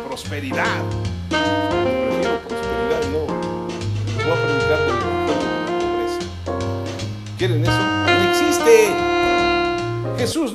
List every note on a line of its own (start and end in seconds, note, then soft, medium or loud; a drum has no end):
0.00 0.23 D#2 medium
0.12 ride soft
0.24 0.63 G2 medium
0.24 ride medium
0.50 1.01 F3 medium
0.50 1.01 A#3 medium
0.50 1.01 D#4 medium
0.50 1.01 G#4 medium
0.50 1.01 C5 medium
0.50 snare soft
0.64 1.02 G#2 medium
0.64 hi-hat pedal medium
0.64 ride medium
0.91 kick soft
0.91 ride soft
1.04 1.42 F2 medium
1.04 ride medium
1.31 1.72 G2 medium
1.31 1.74 D#4 loud
1.31 snare medium
1.31 ride medium
1.43 1.82 G2 medium
1.43 hi-hat pedal soft
1.70 1.83 G#2 medium
1.70 1.82 F3 medium
1.70 1.82 A#3 medium
1.70 1.82 D#4 medium
1.70 1.85 F4 medium
1.70 1.82 G#4 medium
1.70 1.82 C5 medium
1.70 kick soft
1.70 ride medium
1.82 2.21 D#2 medium
1.82 2.21 C4 medium
2.09 2.22 F3 medium
2.09 2.22 A#3 medium
2.09 2.22 D#4 medium
2.09 2.22 G#4 medium
2.09 2.22 C5 medium
2.09 snare soft
2.22 2.61 C#2 medium
2.22 2.35 D#2 medium
2.22 2.36 A#3 medium
2.22 hi-hat pedal soft
2.22 ride medium
2.49 3.25 D#2 medium
2.49 3.26 A#3 medium
2.49 ride soft
2.62 3.01 C2 medium
2.62 ride medium
2.89 snare soft
3.02 3.27 F1 medium
3.02 hi-hat pedal medium
3.02 ride medium
3.28 3.79 F3 medium
3.28 3.79 A#3 medium
3.28 3.79 D#4 medium
3.28 3.79 G#4 medium
3.28 3.79 C5 medium
3.28 muted upright bass stroke soft
3.28 ride soft
3.42 3.81 G1 medium
3.42 ride medium
3.68 snare soft
3.81 4.20 G#1 medium
3.81 hi-hat pedal soft
3.81 ride medium
3.94 snare soft
4.07 snare soft
4.07 ride soft
4.16 4.22 C3 medium
4.16 4.25 A4 medium
4.20 4.60 A#1 medium
4.20 4.88 C#3 medium
4.20 4.92 A#4 loud
4.20 ride soft
4.34 snare soft
4.47 snare soft
4.60 4.99 F1 medium
4.60 hi-hat pedal soft
4.60 ride medium
4.74 snare soft
4.87 5.01 A#2 medium
4.87 5.04 G4 medium
4.87 snare soft
5.00 5.39 F2 medium
5.00 5.29 G#2 medium
5.00 5.30 F4 medium
5.00 ride medium
5.27 5.41 G2 medium
5.27 5.78 F3 medium
5.27 5.78 A#3 medium
5.27 5.78 D#4 medium
5.27 5.41 D#4 medium
5.27 5.78 G#4 medium
5.27 5.78 C5 medium
5.27 snare medium
5.27 ride soft
5.40 5.65 D#2 medium
5.40 5.67 G#2 medium
5.40 5.70 D#4 medium
5.40 hi-hat pedal medium
5.40 ride medium
5.67 6.20 G#2 medium
5.67 6.21 F4 medium
5.67 muted upright bass stroke soft
5.67 ride soft
5.80 6.19 C#2 medium
5.80 ride medium
6.20 6.59 F2 medium
6.20 hi-hat pedal soft
6.20 ride medium
6.46 6.97 C3 medium
6.46 6.97 G3 medium
6.46 6.97 F4 medium
6.46 6.97 A#4 medium
6.46 6.97 C#5 medium
6.46 ride soft
6.59 6.98 G2 medium
6.59 ride medium
6.86 snare soft
6.86 ride soft
6.99 7.38 G#2 medium
6.99 hi-hat pedal medium
6.99 ride medium
7.26 ride soft
7.39 7.78 A#2 medium
7.39 ride medium
7.65 8.02 G#2 medium
7.65 8.04 D#4 medium
7.65 kick medium
7.65 ride medium
7.79 8.18 G2 medium
7.79 hi-hat pedal soft
8.04 8.54 G#2 medium
8.04 8.18 G#3 medium
8.04 8.18 C#4 medium
8.04 8.56 F4 loud
8.04 8.18 G4 medium
8.04 8.18 C5 medium
8.04 8.18 D#5 medium
8.04 ride soft
8.19 8.58 F2 medium
8.19 ride medium
8.46 snare soft
8.57 8.97 D#2 medium
8.57 8.83 G#2 medium
8.57 8.88 D#4 medium
8.57 hi-hat pedal medium
8.57 ride medium
8.83 10.17 G#2 medium
8.83 10.19 F4 loud
8.98 9.37 C#2 medium
8.98 ride soft
9.23 9.36 G3 medium
9.23 9.37 C4 medium
9.23 9.37 F4 medium
9.23 9.37 A#4 medium
9.23 9.37 C#5 medium
9.23 snare soft
9.38 9.77 C2 medium
9.38 hi-hat pedal medium
9.38 ride medium
9.65 ride soft
9.78 10.17 A#1 medium
9.78 ride medium
10.04 10.32 G#3 medium
10.04 10.32 C#4 medium
10.04 10.32 G4 medium
10.04 10.32 C5 medium
10.04 10.32 D#5 medium
10.18 10.32 G1 medium
10.18 hi-hat pedal medium
10.18 ride medium